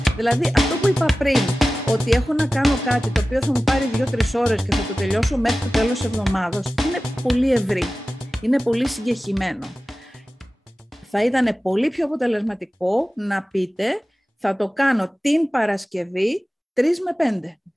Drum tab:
HH |x-xxxxxxx-xxxxxx|x-xxxxxxx-xxxxxx|x-xxxxxxx-xxxxxx|x-xxxxxxx-xxxxxx|
SD |----o-----o-o---|----o-------o---|----o-----o-o---|----o-------o---|
BD |o---o---o---o---|o---o---o---o---|o---o---o---o---|o---o---o---o---|

HH |x-xxxxxxx-xxxxxx|x-xxxxxxx-xxxxxx|x-xxxxxxxxxxxxxx|
SD |----o-----o-o---|----o-------o---|----o-----o-o---|
BD |o---o---o---o---|o---o---o---o---|o---o---o---o---|